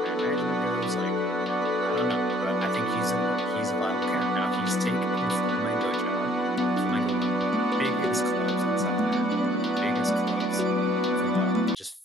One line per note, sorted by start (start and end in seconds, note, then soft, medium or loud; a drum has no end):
0.00 11.75 F#3 medium
0.00 1.43 B3 medium
0.00 11.75 B3 medium
0.00 1.44 D4 medium
0.00 11.75 E4 medium
0.00 1.45 F#4 medium
0.00 6.93 A4 medium
0.00 6.61 B4 medium
0.00 11.75 D5 medium
0.06 closed hi-hat soft
0.19 closed hi-hat medium
0.38 closed hi-hat soft
0.82 closed hi-hat medium
1.45 6.54 B3 medium
1.45 6.55 D4 medium
1.45 closed hi-hat medium
1.49 6.56 F#4 medium
1.65 closed hi-hat soft
1.98 closed hi-hat soft
2.10 closed hi-hat medium
2.30 closed hi-hat soft
2.61 closed hi-hat soft
2.74 closed hi-hat medium
2.93 closed hi-hat soft
3.38 closed hi-hat medium
4.02 closed hi-hat medium
4.22 closed hi-hat soft
4.53 closed hi-hat soft
4.67 closed hi-hat medium
4.86 closed hi-hat soft
5.17 closed hi-hat soft
5.30 closed hi-hat medium
5.49 closed hi-hat soft
5.81 closed hi-hat soft
5.94 closed hi-hat medium
6.55 11.64 B3 medium
6.55 6.75 B3 medium
6.55 11.65 D4 medium
6.55 11.75 D5 medium
6.55 closed hi-hat medium
6.60 11.66 F#4 medium
6.76 6.88 D4 medium
6.76 11.75 B4 medium
6.76 closed hi-hat soft
6.89 7.52 B3 medium
7.09 closed hi-hat soft
7.22 closed hi-hat medium
7.41 closed hi-hat soft
7.53 7.64 A3 medium
7.72 8.02 B4 medium
7.72 closed hi-hat soft
7.85 closed hi-hat soft
8.04 8.16 F#4 medium
8.04 closed hi-hat soft
8.16 8.79 B3 medium
8.48 closed hi-hat medium
8.80 8.98 F#3 medium
8.99 9.11 A3 medium
9.12 9.30 B3 medium
9.12 closed hi-hat medium
9.31 9.43 D4 medium
9.31 closed hi-hat soft
9.45 10.07 B3 medium
9.64 closed hi-hat soft
9.77 closed hi-hat medium
9.95 closed hi-hat soft
10.08 10.19 A3 medium
10.27 10.57 B4 medium
10.27 closed hi-hat soft
10.40 closed hi-hat medium
10.59 10.71 F#4 medium
10.59 closed hi-hat soft
10.71 11.34 B3 medium
11.04 closed hi-hat medium
11.35 11.53 F#3 medium
11.55 11.67 A3 medium
11.66 11.75 B3 medium
11.66 11.75 D4 medium
11.66 closed hi-hat medium
11.70 11.75 F#4 medium